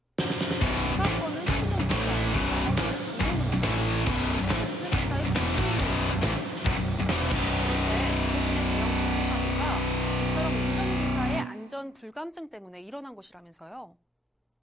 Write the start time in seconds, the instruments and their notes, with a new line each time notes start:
0.18 snare
0.30 snare
0.41 snare
0.51 snare
0.61 picked electric bass B0, overdriven electric guitar B1 F#2 B2, kick, open hi-hat
0.93 picked electric bass B0, overdriven electric guitar B1 F#2
1.04 picked electric bass A1, overdriven electric guitar A2 E3, snare, open hi-hat
1.48 picked electric bass B0, overdriven electric guitar B1 F#2, kick, open hi-hat
1.58 picked electric bass B0, overdriven electric guitar B1 F#2
1.79 picked electric bass B0, overdriven electric guitar B1 F#2
1.90 picked electric bass A1, overdriven electric guitar A2 E3 A3, snare, open hi-hat
2.33 picked electric bass B0, overdriven electric guitar B1 F#2 B2, kick, open hi-hat
2.67 picked electric bass B0, overdriven electric guitar B1 F#2
2.77 picked electric bass A1, overdriven electric guitar A2 E3, snare, open hi-hat
3.19 picked electric bass B0, overdriven electric guitar B1 F#2, kick, open hi-hat
3.30 picked electric bass B0, overdriven electric guitar B1 F#2
3.53 picked electric bass B0, overdriven electric guitar B1 F#2
3.63 picked electric bass A1, overdriven electric guitar A2 E3 A3, snare, open hi-hat
4.05 picked electric bass B0, overdriven electric guitar B1 F#2 B2, kick, crash
4.38 picked electric bass B0, overdriven electric guitar B1 F#2
4.49 picked electric bass A1, overdriven electric guitar A2 E3, snare, open hi-hat
4.83 snare
4.92 picked electric bass B0, overdriven electric guitar B1 F#2, kick, open hi-hat
5.01 picked electric bass B0, overdriven electric guitar B1 F#2
5.24 picked electric bass B0, overdriven electric guitar B1 F#2
5.35 picked electric bass E1, overdriven electric guitar E2 B2 E3, snare, open hi-hat
5.56 picked electric bass A1, overdriven electric guitar A2 E3 A3, kick
5.78 picked electric bass B0, overdriven electric guitar B1 F#2 B2, kick, open hi-hat
6.11 picked electric bass B0, overdriven electric guitar B1 F#2
6.21 picked electric bass A1, overdriven electric guitar A2 E3, snare, open hi-hat
6.55 snare
6.64 picked electric bass B0, overdriven electric guitar B1 F#2, kick, open hi-hat
6.76 picked electric bass B0, overdriven electric guitar B1 F#2
6.98 picked electric bass B0, overdriven electric guitar B1 F#2
7.09 picked electric bass E1, overdriven electric guitar E2 B2 E3, snare, open hi-hat
7.29 picked electric bass B0, overdriven electric guitar B1 F#2 B2, kick, crash
7.33 distorted electric guitar B1 F#2
7.37 distorted electric guitar B2